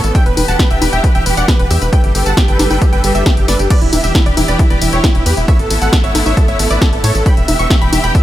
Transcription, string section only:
0.00 0.13 A3 medium
0.00 1.89 B3 medium
0.00 0.13 E4 medium
0.15 1.91 E3 medium
0.15 1.91 D4 medium
0.15 1.91 G4 medium
1.93 3.69 G3 medium
1.93 5.45 D4 medium
1.93 3.69 A4 medium
1.93 3.69 B4 medium
3.70 5.46 E3 medium
3.70 8.22 B3 medium
3.70 5.46 G4 medium
5.48 7.24 A3 medium
5.48 7.24 E4 medium
7.26 8.22 E3 medium
7.26 8.22 D4 medium
7.26 8.22 G4 loud

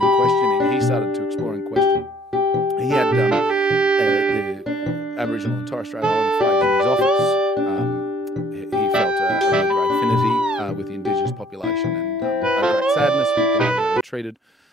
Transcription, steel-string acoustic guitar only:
0.00 0.18 E2 medium
0.00 1.75 G4 medium
0.24 0.76 E3 medium
0.60 1.94 D4 medium
0.81 1.34 B2 medium
1.38 1.92 E3 medium
1.76 1.94 G4 medium
1.95 2.49 E2 medium
2.33 5.83 G4 medium
2.54 3.08 E3 medium
2.90 4.06 D4 medium
3.10 3.65 B2 medium
3.70 4.24 E3 medium
4.07 4.32 D4 medium
4.29 4.82 E2 medium
4.66 5.24 D4 medium
4.86 5.40 E3 medium
5.24 6.65 D4 medium
5.45 5.98 B2 medium
6.03 6.57 E3 medium
6.40 6.98 G4 medium
6.62 7.15 E2 medium
6.99 8.72 G4 medium
7.19 7.73 E3 medium
7.57 8.91 D4 medium
7.78 8.31 B2 medium
8.36 8.89 E3 medium
8.72 9.29 G4 medium
8.94 9.47 E2 medium
9.30 9.41 E4 medium
9.41 11.04 G4 medium
9.52 10.06 E3 medium
9.90 11.24 D4 medium
10.10 10.64 B2 medium
10.68 11.22 E3 medium
11.05 11.24 G4 medium
11.25 11.80 C3 medium
11.63 13.36 E4 medium
11.84 12.38 E3 medium
12.22 13.57 C4 medium
12.42 12.96 G2 medium
13.00 13.54 E3 medium
13.37 13.59 E4 medium
13.59 14.01 B2 medium
13.96 14.01 F#4 medium

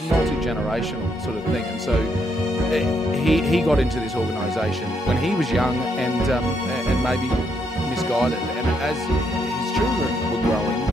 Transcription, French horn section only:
0.09 3.67 F#3 medium
0.09 3.66 A#3 medium
3.71 7.14 F#3 medium
3.71 7.14 A#3 medium
7.31 10.84 F#3 medium
7.31 10.84 A#3 medium
10.89 10.92 A#3 medium

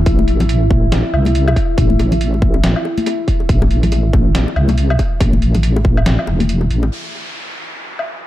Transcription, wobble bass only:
0.06 1.03 A1 loud
1.13 1.55 C2 loud
1.78 2.74 A1 loud
3.49 4.46 A1 loud
4.56 4.98 C2 loud
5.20 6.17 A1 loud
6.28 6.69 E1 medium
6.70 6.91 A1 loud

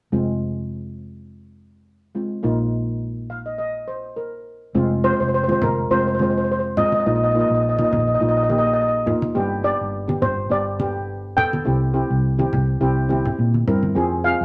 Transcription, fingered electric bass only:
0.12 2.40 F1 medium
2.44 4.71 A#1 medium
4.75 5.10 F1 loud
5.20 5.53 F1 medium
5.62 5.85 F1 medium
5.90 6.82 F1 medium
7.07 7.41 A#1 loud
7.50 7.83 A#1 medium
7.92 8.15 A#1 medium
8.22 9.13 A#1 medium
9.37 9.71 G1 medium
9.81 10.14 G1 medium
10.23 10.46 G1 medium
10.51 11.42 G1 medium
11.66 12.01 C2 loud
12.10 12.44 C2 medium
12.53 12.75 C2 medium
12.81 13.26 C2 medium
13.39 13.64 A#2 medium
13.68 13.93 G2 medium
13.96 14.31 F2 medium
14.41 14.45 F2 medium

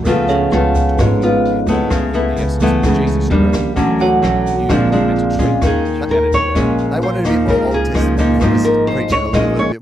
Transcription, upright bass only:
0.06 0.49 C#2 medium
0.51 0.95 C#2 medium
0.98 1.64 G#1 loud
1.66 1.78 C#2 medium
1.91 2.34 C#2 medium
2.38 2.81 C#2 medium
2.83 3.27 C#2 loud
3.30 3.52 D#2 loud
3.54 3.64 C#2 medium
3.76 4.20 D2 medium
4.22 4.66 B1 medium
4.69 5.35 A#1 loud
5.39 5.50 A#1 medium
5.62 6.05 D#2 medium
6.08 6.51 D#2 medium
6.55 7.20 A#1 medium
7.24 7.46 D#2 medium
7.48 7.91 C#2 medium
7.94 8.37 C#2 medium
8.40 9.06 G#1 medium
9.10 9.31 C#2 medium
9.33 9.73 A#1 medium

